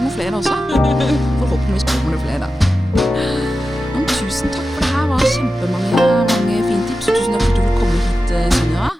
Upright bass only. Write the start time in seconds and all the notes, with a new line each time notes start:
Already playing: A#1
0.75 C2
2.61 F#2
2.95 B1
4.44 D#2
4.81 F2
5.18 A#1
7.41 F1
8.51 A#1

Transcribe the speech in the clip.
er noen flere også. Forhåpentligvis kommer det flere. Ja, tusen takk, for det her var kjempemange mange fine tips. Og tusen takk for at du vil komme hit, eh, Sunniva.